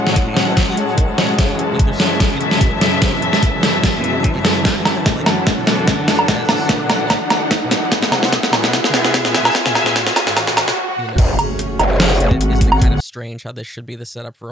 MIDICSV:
0, 0, Header, 1, 9, 480
1, 0, Start_track
1, 0, Key_signature, 3, "minor"
1, 0, Tempo, 408163
1, 1630, Time_signature, 4, 2, 24, 8
1, 15293, End_track
2, 0, Start_track
2, 0, Title_t, "String section"
2, 0, Program_c, 0, 48
2, 0, Note_on_c, 0, 56, 78
2, 0, Note_on_c, 0, 61, 75
2, 0, Note_on_c, 0, 78, 82
2, 0, Note_on_c, 0, 81, 74
2, 1632, Note_on_c, 0, 54, 72
2, 2125, Note_on_c, 0, 76, 85
2, 2883, Note_off_c, 0, 78, 0
2, 5470, Note_off_c, 0, 56, 0
2, 5471, Note_off_c, 0, 61, 0
2, 5881, Note_on_c, 0, 69, 91
2, 5928, Note_on_c, 0, 62, 83
2, 6168, Note_on_c, 0, 78, 86
2, 6396, Note_off_c, 0, 76, 0
2, 9310, Note_off_c, 0, 81, 0
2, 9311, Note_off_c, 0, 69, 0
2, 9595, Note_on_c, 0, 59, 91
2, 9981, Note_on_c, 0, 68, 87
2, 10199, Note_off_c, 0, 62, 0
2, 10321, Note_on_c, 0, 76, 93
2, 10852, Note_off_c, 0, 78, 0
2, 10969, Note_on_c, 0, 80, 85
2, 12669, Note_off_c, 0, 59, 0
2, 12670, Note_off_c, 0, 68, 0
2, 12670, Note_off_c, 0, 76, 0
2, 12670, Note_off_c, 0, 80, 0
2, 12671, Note_off_c, 0, 54, 0
2, 13152, Note_on_c, 0, 61, 72
2, 13560, Note_on_c, 0, 57, 74
2, 14054, Note_on_c, 0, 78, 82
2, 15293, Note_off_c, 0, 57, 0
2, 15293, Note_off_c, 0, 61, 0
2, 15293, Note_off_c, 0, 78, 0
2, 15293, End_track
3, 0, Start_track
3, 0, Title_t, "Supersaw synth"
3, 0, Program_c, 1, 81
3, 0, Note_on_c, 1, 45, 73
3, 0, Note_on_c, 1, 54, 68
3, 0, Note_on_c, 1, 56, 85
3, 1592, Note_off_c, 1, 54, 0
3, 1593, Note_off_c, 1, 45, 0
3, 1631, Note_on_c, 1, 52, 84
3, 1632, Note_on_c, 1, 42, 74
3, 1632, Note_on_c, 1, 49, 69
3, 5424, Note_off_c, 1, 56, 0
3, 5433, Note_off_c, 1, 49, 0
3, 5471, Note_on_c, 1, 50, 70
3, 9263, Note_off_c, 1, 52, 0
3, 9272, Note_off_c, 1, 50, 0
3, 9310, Note_on_c, 1, 52, 69
3, 9310, Note_on_c, 1, 56, 84
3, 12624, Note_off_c, 1, 42, 0
3, 12636, Note_off_c, 1, 52, 0
3, 12636, Note_off_c, 1, 56, 0
3, 13151, Note_on_c, 1, 57, 77
3, 13151, Note_on_c, 1, 68, 83
3, 13152, Note_on_c, 1, 66, 73
3, 15293, Note_off_c, 1, 57, 0
3, 15293, Note_off_c, 1, 66, 0
3, 15293, Note_off_c, 1, 68, 0
3, 15293, End_track
4, 0, Start_track
4, 0, Title_t, "Wobble bass"
4, 0, Program_c, 2, 39
4, 14478, Note_on_c, 2, 32, 100
4, 15137, Note_off_c, 2, 32, 0
4, 15137, Note_on_c, 2, 31, 100
4, 15293, Note_off_c, 2, 31, 0
4, 15293, End_track
5, 0, Start_track
5, 0, Title_t, "Wobble bass"
5, 0, Program_c, 3, 39
5, 13151, Note_on_c, 3, 30, 99
5, 13373, Note_off_c, 3, 30, 0
5, 13871, Note_on_c, 3, 30, 100
5, 14332, Note_off_c, 3, 30, 0
5, 14351, Note_on_c, 3, 30, 100
5, 14458, Note_off_c, 3, 30, 0
5, 15293, End_track
6, 0, Start_track
6, 0, Title_t, "Impact"
6, 0, Program_c, 4, 103
6, 13150, Note_on_c, 4, 60, 78
6, 15070, Note_off_c, 4, 60, 0
6, 15293, End_track
7, 0, Start_track
7, 0, Title_t, "Riser"
7, 0, Program_c, 5, 103
7, 0, Note_on_c, 5, 60, 77
7, 12670, Note_off_c, 5, 60, 0
7, 15293, End_track
8, 0, Start_track
8, 0, Title_t, "Swell"
8, 0, Program_c, 6, 103
8, 12190, Note_on_c, 6, 60, 79
8, 13150, Note_off_c, 6, 60, 0
8, 15293, End_track
9, 0, Start_track
9, 0, Title_t, "Drums"
9, 78, Note_on_c, 9, 38, 46
9, 190, Note_on_c, 9, 36, 92
9, 190, Note_on_c, 9, 42, 82
9, 195, Note_off_c, 9, 38, 0
9, 308, Note_off_c, 9, 36, 0
9, 308, Note_off_c, 9, 42, 0
9, 430, Note_on_c, 9, 38, 58
9, 430, Note_on_c, 9, 42, 55
9, 548, Note_off_c, 9, 38, 0
9, 548, Note_off_c, 9, 42, 0
9, 669, Note_on_c, 9, 38, 56
9, 669, Note_on_c, 9, 42, 83
9, 670, Note_on_c, 9, 36, 97
9, 787, Note_off_c, 9, 38, 0
9, 787, Note_off_c, 9, 42, 0
9, 788, Note_off_c, 9, 36, 0
9, 909, Note_on_c, 9, 42, 57
9, 1027, Note_off_c, 9, 42, 0
9, 1149, Note_on_c, 9, 42, 85
9, 1150, Note_on_c, 9, 36, 96
9, 1266, Note_off_c, 9, 42, 0
9, 1267, Note_off_c, 9, 36, 0
9, 1389, Note_on_c, 9, 38, 59
9, 1389, Note_on_c, 9, 42, 54
9, 1507, Note_off_c, 9, 38, 0
9, 1507, Note_off_c, 9, 42, 0
9, 1629, Note_on_c, 9, 38, 59
9, 1629, Note_on_c, 9, 42, 82
9, 1630, Note_on_c, 9, 36, 96
9, 1747, Note_off_c, 9, 36, 0
9, 1747, Note_off_c, 9, 38, 0
9, 1747, Note_off_c, 9, 42, 0
9, 1870, Note_on_c, 9, 42, 54
9, 1988, Note_off_c, 9, 42, 0
9, 2110, Note_on_c, 9, 36, 96
9, 2110, Note_on_c, 9, 42, 80
9, 2227, Note_off_c, 9, 36, 0
9, 2228, Note_off_c, 9, 42, 0
9, 2350, Note_on_c, 9, 38, 64
9, 2350, Note_on_c, 9, 42, 55
9, 2468, Note_off_c, 9, 38, 0
9, 2468, Note_off_c, 9, 42, 0
9, 2590, Note_on_c, 9, 36, 98
9, 2590, Note_on_c, 9, 38, 63
9, 2590, Note_on_c, 9, 42, 81
9, 2707, Note_off_c, 9, 36, 0
9, 2708, Note_off_c, 9, 38, 0
9, 2708, Note_off_c, 9, 42, 0
9, 2829, Note_on_c, 9, 42, 54
9, 2947, Note_off_c, 9, 42, 0
9, 2956, Note_on_c, 9, 38, 54
9, 3069, Note_on_c, 9, 42, 82
9, 3070, Note_on_c, 9, 36, 96
9, 3074, Note_off_c, 9, 38, 0
9, 3187, Note_off_c, 9, 36, 0
9, 3187, Note_off_c, 9, 42, 0
9, 3309, Note_on_c, 9, 38, 64
9, 3309, Note_on_c, 9, 42, 53
9, 3427, Note_off_c, 9, 38, 0
9, 3427, Note_off_c, 9, 42, 0
9, 3549, Note_on_c, 9, 38, 65
9, 3549, Note_on_c, 9, 42, 77
9, 3550, Note_on_c, 9, 36, 98
9, 3667, Note_off_c, 9, 36, 0
9, 3667, Note_off_c, 9, 38, 0
9, 3667, Note_off_c, 9, 42, 0
9, 3790, Note_on_c, 9, 42, 51
9, 3907, Note_off_c, 9, 42, 0
9, 3917, Note_on_c, 9, 38, 57
9, 4029, Note_on_c, 9, 42, 79
9, 4030, Note_on_c, 9, 36, 96
9, 4035, Note_off_c, 9, 38, 0
9, 4147, Note_off_c, 9, 36, 0
9, 4147, Note_off_c, 9, 42, 0
9, 4269, Note_on_c, 9, 38, 70
9, 4269, Note_on_c, 9, 42, 52
9, 4387, Note_off_c, 9, 38, 0
9, 4387, Note_off_c, 9, 42, 0
9, 4510, Note_on_c, 9, 36, 100
9, 4510, Note_on_c, 9, 38, 73
9, 4510, Note_on_c, 9, 42, 77
9, 4627, Note_off_c, 9, 36, 0
9, 4628, Note_off_c, 9, 38, 0
9, 4628, Note_off_c, 9, 42, 0
9, 4749, Note_on_c, 9, 42, 54
9, 4867, Note_off_c, 9, 42, 0
9, 4989, Note_on_c, 9, 42, 79
9, 4990, Note_on_c, 9, 36, 95
9, 5107, Note_off_c, 9, 36, 0
9, 5107, Note_off_c, 9, 42, 0
9, 5229, Note_on_c, 9, 38, 73
9, 5229, Note_on_c, 9, 42, 51
9, 5347, Note_off_c, 9, 38, 0
9, 5347, Note_off_c, 9, 42, 0
9, 5469, Note_on_c, 9, 38, 74
9, 5469, Note_on_c, 9, 42, 73
9, 5470, Note_on_c, 9, 36, 97
9, 5586, Note_off_c, 9, 38, 0
9, 5586, Note_off_c, 9, 42, 0
9, 5587, Note_off_c, 9, 36, 0
9, 5709, Note_on_c, 9, 38, 73
9, 5709, Note_on_c, 9, 42, 49
9, 5709, Note_on_c, 9, 77, 53
9, 5826, Note_off_c, 9, 38, 0
9, 5826, Note_off_c, 9, 42, 0
9, 5826, Note_off_c, 9, 77, 0
9, 5950, Note_on_c, 9, 36, 98
9, 5950, Note_on_c, 9, 38, 75
9, 5950, Note_on_c, 9, 42, 75
9, 6067, Note_off_c, 9, 36, 0
9, 6067, Note_off_c, 9, 38, 0
9, 6067, Note_off_c, 9, 42, 0
9, 6189, Note_on_c, 9, 38, 80
9, 6189, Note_on_c, 9, 42, 50
9, 6189, Note_on_c, 9, 77, 53
9, 6307, Note_off_c, 9, 38, 0
9, 6307, Note_off_c, 9, 42, 0
9, 6307, Note_off_c, 9, 77, 0
9, 6429, Note_on_c, 9, 38, 78
9, 6429, Note_on_c, 9, 42, 76
9, 6430, Note_on_c, 9, 36, 96
9, 6547, Note_off_c, 9, 38, 0
9, 6547, Note_off_c, 9, 42, 0
9, 6548, Note_off_c, 9, 36, 0
9, 6670, Note_on_c, 9, 38, 81
9, 6670, Note_on_c, 9, 42, 53
9, 6787, Note_off_c, 9, 38, 0
9, 6787, Note_off_c, 9, 42, 0
9, 6909, Note_on_c, 9, 38, 80
9, 6909, Note_on_c, 9, 42, 75
9, 6910, Note_on_c, 9, 36, 97
9, 7027, Note_off_c, 9, 38, 0
9, 7027, Note_off_c, 9, 42, 0
9, 7028, Note_off_c, 9, 36, 0
9, 7149, Note_on_c, 9, 38, 82
9, 7149, Note_on_c, 9, 46, 88
9, 7267, Note_off_c, 9, 38, 0
9, 7267, Note_off_c, 9, 46, 0
9, 7277, Note_on_c, 9, 77, 79
9, 7390, Note_on_c, 9, 36, 98
9, 7390, Note_on_c, 9, 38, 84
9, 7390, Note_on_c, 9, 42, 76
9, 7395, Note_off_c, 9, 77, 0
9, 7507, Note_off_c, 9, 38, 0
9, 7507, Note_off_c, 9, 42, 0
9, 7508, Note_off_c, 9, 36, 0
9, 7629, Note_on_c, 9, 38, 83
9, 7629, Note_on_c, 9, 42, 51
9, 7629, Note_on_c, 9, 77, 54
9, 7747, Note_off_c, 9, 38, 0
9, 7747, Note_off_c, 9, 42, 0
9, 7747, Note_off_c, 9, 77, 0
9, 7869, Note_on_c, 9, 38, 86
9, 7869, Note_on_c, 9, 42, 77
9, 7870, Note_on_c, 9, 36, 98
9, 7987, Note_off_c, 9, 38, 0
9, 7987, Note_off_c, 9, 42, 0
9, 7988, Note_off_c, 9, 36, 0
9, 8110, Note_on_c, 9, 38, 90
9, 8110, Note_on_c, 9, 42, 52
9, 8110, Note_on_c, 9, 77, 56
9, 8227, Note_off_c, 9, 38, 0
9, 8227, Note_off_c, 9, 42, 0
9, 8227, Note_off_c, 9, 77, 0
9, 8350, Note_on_c, 9, 36, 98
9, 8350, Note_on_c, 9, 38, 87
9, 8350, Note_on_c, 9, 42, 78
9, 8350, Note_on_c, 9, 77, 57
9, 8468, Note_off_c, 9, 36, 0
9, 8468, Note_off_c, 9, 38, 0
9, 8468, Note_off_c, 9, 42, 0
9, 8468, Note_off_c, 9, 77, 0
9, 8590, Note_on_c, 9, 38, 92
9, 8590, Note_on_c, 9, 42, 53
9, 8590, Note_on_c, 9, 77, 66
9, 8708, Note_off_c, 9, 38, 0
9, 8708, Note_off_c, 9, 42, 0
9, 8708, Note_off_c, 9, 77, 0
9, 8829, Note_on_c, 9, 38, 91
9, 8829, Note_on_c, 9, 42, 77
9, 8830, Note_on_c, 9, 36, 97
9, 8947, Note_off_c, 9, 38, 0
9, 8947, Note_off_c, 9, 42, 0
9, 8948, Note_off_c, 9, 36, 0
9, 9069, Note_on_c, 9, 38, 91
9, 9069, Note_on_c, 9, 46, 93
9, 9187, Note_off_c, 9, 38, 0
9, 9187, Note_off_c, 9, 46, 0
9, 9310, Note_on_c, 9, 36, 97
9, 9310, Note_on_c, 9, 38, 94
9, 9310, Note_on_c, 9, 42, 79
9, 9427, Note_off_c, 9, 38, 0
9, 9427, Note_off_c, 9, 42, 0
9, 9428, Note_off_c, 9, 36, 0
9, 9437, Note_on_c, 9, 38, 86
9, 9550, Note_off_c, 9, 38, 0
9, 9550, Note_on_c, 9, 38, 94
9, 9550, Note_on_c, 9, 42, 52
9, 9550, Note_on_c, 9, 77, 55
9, 9668, Note_off_c, 9, 38, 0
9, 9668, Note_off_c, 9, 42, 0
9, 9668, Note_off_c, 9, 77, 0
9, 9677, Note_on_c, 9, 38, 81
9, 9790, Note_off_c, 9, 38, 0
9, 9790, Note_on_c, 9, 38, 95
9, 9790, Note_on_c, 9, 42, 81
9, 9791, Note_on_c, 9, 36, 100
9, 9908, Note_off_c, 9, 36, 0
9, 9908, Note_off_c, 9, 38, 0
9, 9908, Note_off_c, 9, 42, 0
9, 9917, Note_on_c, 9, 38, 85
9, 10030, Note_off_c, 9, 38, 0
9, 10030, Note_on_c, 9, 38, 97
9, 10030, Note_on_c, 9, 42, 54
9, 10030, Note_on_c, 9, 77, 57
9, 10148, Note_off_c, 9, 38, 0
9, 10148, Note_off_c, 9, 42, 0
9, 10148, Note_off_c, 9, 77, 0
9, 10158, Note_on_c, 9, 38, 88
9, 10271, Note_off_c, 9, 38, 0
9, 10271, Note_on_c, 9, 36, 100
9, 10271, Note_on_c, 9, 38, 99
9, 10271, Note_on_c, 9, 42, 80
9, 10388, Note_off_c, 9, 36, 0
9, 10389, Note_off_c, 9, 38, 0
9, 10389, Note_off_c, 9, 42, 0
9, 10399, Note_on_c, 9, 38, 84
9, 10511, Note_off_c, 9, 38, 0
9, 10511, Note_on_c, 9, 38, 102
9, 10511, Note_on_c, 9, 42, 53
9, 10628, Note_off_c, 9, 38, 0
9, 10628, Note_off_c, 9, 42, 0
9, 10638, Note_on_c, 9, 38, 88
9, 10750, Note_off_c, 9, 38, 0
9, 10750, Note_on_c, 9, 38, 101
9, 10750, Note_on_c, 9, 42, 79
9, 10751, Note_on_c, 9, 36, 98
9, 10868, Note_off_c, 9, 36, 0
9, 10868, Note_off_c, 9, 38, 0
9, 10868, Note_off_c, 9, 42, 0
9, 10878, Note_on_c, 9, 38, 89
9, 10990, Note_off_c, 9, 38, 0
9, 10990, Note_on_c, 9, 38, 100
9, 10990, Note_on_c, 9, 46, 96
9, 11108, Note_off_c, 9, 38, 0
9, 11108, Note_off_c, 9, 46, 0
9, 11117, Note_on_c, 9, 38, 89
9, 11117, Note_on_c, 9, 77, 88
9, 11230, Note_off_c, 9, 38, 0
9, 11230, Note_on_c, 9, 38, 105
9, 11230, Note_on_c, 9, 42, 82
9, 11231, Note_on_c, 9, 36, 97
9, 11234, Note_off_c, 9, 77, 0
9, 11347, Note_off_c, 9, 38, 0
9, 11347, Note_off_c, 9, 42, 0
9, 11348, Note_off_c, 9, 36, 0
9, 11356, Note_on_c, 9, 38, 92
9, 11470, Note_off_c, 9, 38, 0
9, 11470, Note_on_c, 9, 38, 102
9, 11470, Note_on_c, 9, 42, 55
9, 11470, Note_on_c, 9, 77, 56
9, 11588, Note_off_c, 9, 38, 0
9, 11588, Note_off_c, 9, 42, 0
9, 11588, Note_off_c, 9, 77, 0
9, 11597, Note_on_c, 9, 38, 86
9, 11711, Note_off_c, 9, 38, 0
9, 11711, Note_on_c, 9, 36, 97
9, 11711, Note_on_c, 9, 38, 105
9, 11711, Note_on_c, 9, 42, 84
9, 11828, Note_off_c, 9, 36, 0
9, 11828, Note_off_c, 9, 38, 0
9, 11828, Note_off_c, 9, 42, 0
9, 11837, Note_on_c, 9, 38, 95
9, 11950, Note_off_c, 9, 38, 0
9, 11950, Note_on_c, 9, 38, 109
9, 11950, Note_on_c, 9, 42, 57
9, 11950, Note_on_c, 9, 77, 56
9, 12068, Note_off_c, 9, 38, 0
9, 12068, Note_off_c, 9, 42, 0
9, 12068, Note_off_c, 9, 77, 0
9, 12077, Note_on_c, 9, 38, 96
9, 12190, Note_off_c, 9, 38, 0
9, 12190, Note_on_c, 9, 36, 100
9, 12190, Note_on_c, 9, 38, 108
9, 12190, Note_on_c, 9, 42, 80
9, 12190, Note_on_c, 9, 77, 56
9, 12308, Note_off_c, 9, 36, 0
9, 12308, Note_off_c, 9, 38, 0
9, 12308, Note_off_c, 9, 42, 0
9, 12308, Note_off_c, 9, 77, 0
9, 12318, Note_on_c, 9, 38, 94
9, 12431, Note_off_c, 9, 38, 0
9, 12431, Note_on_c, 9, 38, 117
9, 12431, Note_on_c, 9, 42, 57
9, 12431, Note_on_c, 9, 77, 67
9, 12548, Note_off_c, 9, 38, 0
9, 12548, Note_off_c, 9, 42, 0
9, 12548, Note_off_c, 9, 77, 0
9, 12558, Note_on_c, 9, 38, 98
9, 12671, Note_on_c, 9, 48, 63
9, 12675, Note_off_c, 9, 38, 0
9, 12788, Note_off_c, 9, 48, 0
9, 12798, Note_on_c, 9, 48, 62
9, 12916, Note_off_c, 9, 48, 0
9, 13038, Note_on_c, 9, 45, 88
9, 13151, Note_on_c, 9, 36, 121
9, 13151, Note_on_c, 9, 42, 81
9, 13151, Note_on_c, 9, 49, 102
9, 13156, Note_off_c, 9, 45, 0
9, 13268, Note_off_c, 9, 36, 0
9, 13269, Note_off_c, 9, 42, 0
9, 13269, Note_off_c, 9, 49, 0
9, 13392, Note_on_c, 9, 42, 55
9, 13392, Note_on_c, 9, 77, 54
9, 13509, Note_off_c, 9, 42, 0
9, 13509, Note_off_c, 9, 77, 0
9, 13631, Note_on_c, 9, 42, 85
9, 13749, Note_off_c, 9, 42, 0
9, 13871, Note_on_c, 9, 42, 57
9, 13871, Note_on_c, 9, 77, 55
9, 13988, Note_off_c, 9, 42, 0
9, 13988, Note_off_c, 9, 77, 0
9, 14110, Note_on_c, 9, 38, 119
9, 14110, Note_on_c, 9, 42, 86
9, 14228, Note_off_c, 9, 38, 0
9, 14228, Note_off_c, 9, 42, 0
9, 14351, Note_on_c, 9, 42, 58
9, 14469, Note_off_c, 9, 42, 0
9, 14478, Note_on_c, 9, 36, 63
9, 14591, Note_on_c, 9, 42, 84
9, 14595, Note_off_c, 9, 36, 0
9, 14709, Note_off_c, 9, 42, 0
9, 14831, Note_on_c, 9, 36, 102
9, 14831, Note_on_c, 9, 46, 99
9, 14948, Note_off_c, 9, 36, 0
9, 14948, Note_off_c, 9, 46, 0
9, 14958, Note_on_c, 9, 77, 82
9, 15071, Note_on_c, 9, 36, 124
9, 15071, Note_on_c, 9, 42, 82
9, 15075, Note_off_c, 9, 77, 0
9, 15188, Note_off_c, 9, 36, 0
9, 15189, Note_off_c, 9, 42, 0
9, 15293, End_track
0, 0, End_of_file